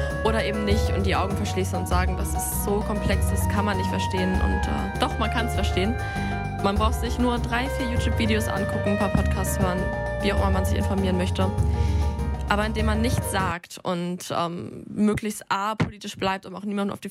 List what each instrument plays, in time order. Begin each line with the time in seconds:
Already playing: clarinet C#5
0.10 fingered electric bass C#2, nylon-string guitar C#3 E3 B3 D#4, cavaquinho E4 B4 C#5 E5, pandeiro, shaker, surdo
0.26 fingered electric bass C#2, cavaquinho B4 C#5 E5, pandeiro, tamborim, shaker
0.39 pandeiro, tamborim, shaker
0.53 nylon-string guitar E3 B3 D#4, clarinet B4, cavaquinho B4 C#5 E5, pandeiro, shaker, surdo
0.71 fingered electric bass F2, nylon-string guitar G#2, cavaquinho E4 B4 C#5 E5, pandeiro, shaker, surdo
0.86 cavaquinho B4 C#5 E5, pandeiro, tamborim, shaker, surdo
0.99 nylon-string guitar E3 B3 D#4, clarinet A#4, muted cavaquinho stroke, pandeiro, shaker
1.14 cavaquinho B4 C#5 E5, pandeiro, shaker
1.30 nylon-string guitar F#2 E3 A#3 D#4, fingered electric bass F#2, cavaquinho E4 A#4 C#5 F#5, pandeiro, tamborim, shaker, surdo
1.47 cavaquinho A#4 C#5 F#5, pandeiro, tamborim, shaker
1.60 muted cavaquinho stroke, pandeiro
1.74 nylon-string guitar E3 A#3 D#4, cavaquinho A#4 C#5 F#5, pandeiro, tamborim, shaker, surdo
1.91 fingered electric bass C2, pandeiro, tamborim, shaker, surdo
2.07 cavaquinho A#4 C#5 F#5, pandeiro, shaker
2.21 nylon-string guitar E3 A#3 D#4, cavaquinho E4 A#4 C#5 F#5, pandeiro
2.35 cavaquinho A#4 C#5 F#5, pandeiro, tamborim, shaker, surdo
2.52 fingered electric bass B1, nylon-string guitar B2 F#3 A#3 D#4, cavaquinho D#4 A#4 B4 D#5, pandeiro, shaker, surdo
2.68 fingered electric bass B1, cavaquinho A#4 B4 D#5, pandeiro, tamborim, shaker
2.81 clarinet D#5, pandeiro, tamborim
2.95 nylon-string guitar F#3 A#3 D#4, cavaquinho A#4 B4 D#5, pandeiro, shaker, surdo
3.12 nylon-string guitar F#2, fingered electric bass F#2, cavaquinho D#4 A#4 B4 D#5, pandeiro, shaker, surdo
3.28 cavaquinho A#4 B4 D#5, pandeiro, tamborim, shaker, surdo
3.42 nylon-string guitar F#3 A#3 D#4, clarinet A#5, muted cavaquinho stroke, pandeiro, shaker
3.56 cavaquinho A#4 B4 D#5, pandeiro, shaker
3.73 fingered electric bass F#2, nylon-string guitar B2 F#3 A#3 D#4, cavaquinho D#4 A#4 B4 D#5, pandeiro, tamborim, shaker, surdo
3.90 cavaquinho A#4 B4 D#5, pandeiro, tamborim, shaker
4.03 muted cavaquinho stroke, pandeiro, shaker, surdo
4.16 nylon-string guitar F#3 A#3 D#4, cavaquinho A#4 B4 D#5, clarinet G#5, pandeiro, tamborim, shaker, surdo
4.33 fingered electric bass B1, nylon-string guitar F#2, pandeiro, tamborim, shaker, surdo
4.50 cavaquinho A#4 B4 D#5, pandeiro, shaker
4.63 nylon-string guitar F#3 A#3 D#4, cavaquinho D#4 A#4 B4 D#5, clarinet G5, pandeiro, shaker
4.78 cavaquinho A#4 B4 D#5, pandeiro, tamborim, shaker, surdo
4.94 fingered electric bass D2, nylon-string guitar D3 C4 F4 G#4, cavaquinho F4 G#4 C5 D5, pandeiro, shaker, surdo
5.10 fingered electric bass D2, cavaquinho G#4 C5 D5, pandeiro, tamborim, shaker
5.23 clarinet F5, pandeiro, tamborim, shaker
5.37 nylon-string guitar C4 F4 G#4, cavaquinho G#4 C5 D5, pandeiro, shaker, surdo
5.54 fingered electric bass G#1, nylon-string guitar D3, cavaquinho F4 G#4 C5 D5, pandeiro, shaker, surdo
5.71 cavaquinho G#4 C5 D5, pandeiro, tamborim, shaker, surdo
5.83 nylon-string guitar C4 F4 G#4, clarinet G5, muted cavaquinho stroke, pandeiro, shaker
5.99 cavaquinho G#4 C5 D5, pandeiro, shaker
6.15 fingered electric bass G1, nylon-string guitar G3 B3 F4 G#4, cavaquinho D4 G4 B4 F5, pandeiro, tamborim, shaker, surdo
6.31 cavaquinho G4 B4 F5, pandeiro, tamborim, shaker
6.44 muted cavaquinho stroke, pandeiro
6.58 nylon-string guitar B3 F4 G#4, cavaquinho G4 B4 F5, pandeiro, tamborim, shaker, surdo
6.76 fingered electric bass B1, nylon-string guitar D3, pandeiro, tamborim, shaker, surdo
6.92 cavaquinho G4 B4 F5, pandeiro, shaker
7.05 nylon-string guitar B3 F4 G#4, cavaquinho D4 G4 B4 F5, pandeiro
7.19 cavaquinho G4 B4 F5, pandeiro, tamborim, shaker, surdo
7.36 fingered electric bass C2, nylon-string guitar C3 D#3 A#3 D4, cavaquinho D#4 A#4 C5 D#5, pandeiro, shaker, surdo
7.52 fingered electric bass C2, cavaquinho A#4 C5 D#5, pandeiro, tamborim, shaker
7.66 clarinet C5, pandeiro, tamborim, shaker
7.78 nylon-string guitar D#3 A#3 D4, cavaquinho A#4 C5 D#5, pandeiro, shaker, surdo
7.95 nylon-string guitar G2, fingered electric bass G2, cavaquinho D#4 A#4 C5 D#5, pandeiro, shaker, surdo
8.12 cavaquinho A#4 C5 D#5, pandeiro, tamborim, shaker, surdo
8.25 nylon-string guitar D#3 A#3 D4, clarinet D5, muted cavaquinho stroke, pandeiro, shaker
8.39 cavaquinho A#4 C5 D#5, pandeiro, shaker
8.56 fingered electric bass G2, nylon-string guitar C3 D#3 A#3 D4, cavaquinho D#4 A#4 C5 D#5, pandeiro, tamborim, shaker, surdo
8.72 cavaquinho A#4 C5 D#5, pandeiro, tamborim, shaker
8.85 clarinet D#5, muted cavaquinho stroke, pandeiro, surdo
8.99 nylon-string guitar D#3 A#3, cavaquinho A#4 C5 D#5, pandeiro, tamborim, shaker, surdo
9.16 nylon-string guitar G2, fingered electric bass C3, pandeiro, tamborim, shaker, surdo
9.32 cavaquinho A#4 C5 D#5, pandeiro, shaker
9.46 nylon-string guitar D#3 A#3 D4, cavaquinho D#4 A#4 C5 D#5, clarinet D5, pandeiro, shaker
9.60 cavaquinho A#4 C5 D#5, pandeiro, tamborim, shaker, surdo
9.76 fingered electric bass A#1, nylon-string guitar A#2 G#3 C4 D4, cavaquinho D4 A#4 D5 G#5, pandeiro, shaker, surdo
9.93 fingered electric bass A#1, cavaquinho A#4 D5 G#5, pandeiro, tamborim, shaker
10.06 pandeiro, tamborim
10.20 nylon-string guitar G#3 C4 D4, cavaquinho A#4 D5 G#5, pandeiro, shaker, surdo
10.37 fingered electric bass F2, nylon-string guitar F3, cavaquinho D4 A#4 D5 G#5, pandeiro, shaker, surdo
10.53 cavaquinho A#4 D5 G#5, pandeiro, tamborim, shaker, surdo
10.66 nylon-string guitar G#3 C4 D4, muted cavaquinho stroke, pandeiro
10.80 cavaquinho A#4 D5 G#5, pandeiro, shaker
10.97 fingered electric bass F2, nylon-string guitar A#2 G#3 C4 D4, cavaquinho D4 A#4 D5 G#5, pandeiro, tamborim, shaker, surdo
11.13 cavaquinho A#4 D5 G#5, pandeiro, shaker
11.27 muted cavaquinho stroke, surdo, pandeiro
11.38 cavaquinho G#5, surdo, pandeiro, shaker
11.41 nylon-string guitar G#3 C4 D4, cavaquinho A#4 D5, surdo
11.48 surdo
11.58 fingered electric bass A#2, nylon-string guitar F3, surdo, pandeiro, shaker
11.74 cavaquinho A#4 D5 G#5, pandeiro, shaker
11.78 surdo
11.87 nylon-string guitar G#3 C4 D4, cavaquinho D4 A#4 D5 G#5, pandeiro, shaker, surdo
11.98 cavaquinho D5 G#5, pandeiro, shaker, surdo
12.02 cavaquinho A#4, surdo
12.09 surdo
12.18 fingered electric bass C2, nylon-string guitar C3 D#3 A#3 D4, cavaquinho D#4 A#4 C5 D#5, pandeiro, shaker, surdo
12.34 cavaquinho A#4 C5 D#5, pandeiro, tamborim, shaker
12.47 nylon-string guitar D#3 A#3 D4, muted cavaquinho stroke, pandeiro, tamborim, shaker
12.61 fingered electric bass C2, cavaquinho A#4 C5 D#5, pandeiro, shaker, surdo
12.78 nylon-string guitar G2, fingered electric bass G2, clarinet D#5, pandeiro, shaker, surdo
12.94 nylon-string guitar D#3 A#3 D4, cavaquinho A#4 C5 D#5, clarinet D5, pandeiro, tamborim, shaker, surdo
13.08 cavaquinho D#4 A#4 C5 D#5, pandeiro, shaker
13.21 cavaquinho A#4 C5 D#5, clarinet C5, pandeiro, shaker
13.39 nylon-string guitar C3 D#3 A#3 D4, cavaquinho D#4 A#4 C5 D#5, pandeiro, tamborim, shaker, surdo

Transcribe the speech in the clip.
oder eben nicht und die Augen verschließen und sagen, das ist so komplex, das kann man nicht verstehen und äh, doch, man kann es verstehen. Man braucht sich nur drei, vier YouTube-Videos angucken, ein paar Podcasts hören, wie auch immer man sich informieren möchte aber indem man nichts sagt und ähm, möglichst apolitisch bleibt, um auch niemandem auf die